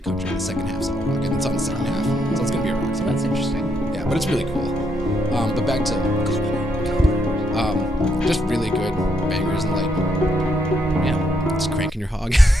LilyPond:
<<
  \new Staff \with { instrumentName = "String section" } { \time 4/4 \key fis \dorian \tempo 4 = 61 <a e' cis''>1 | <gis eis' cis''>1 | <fis dis' b'>1 | }
  \new Staff \with { instrumentName = "Felt piano" } { \time 4/4 \key fis \dorian fis,16 e'16 cis'16 e'16 cis16 cis'16 dis'16 cis'16 cis16 e'16 cis'16 e'16 cis16 cis'16 dis'16 cis'16 | cis,16 eis'16 cis'16 eis'16 gis,16 cis'16 dis'16 cis'16 gis,16 eis'16 cis'16 eis'16 gis,16 cis'16 dis'16 cis'16 | b,,16 fis'16 dis'16 fis'16 fis,16 dis'16 e'16 dis'16 fis,16 fis'16 dis'16 fis'16 fis,16 dis'16 e'16 dis'16 | }
  \new Staff \with { instrumentName = "Cello" } { \clef bass \time 4/4 \key fis \dorian a1 | eis1 | dis1 | }
>>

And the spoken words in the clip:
country, the second half's all rock, and it's on the second half, so it's gonna be a rock So song. that's interesting. Yeah, but it's really cool. Um, but back to Goblin Hour. Goblin hours. Um, just really good bangers and like, yeah, just cranking your hog.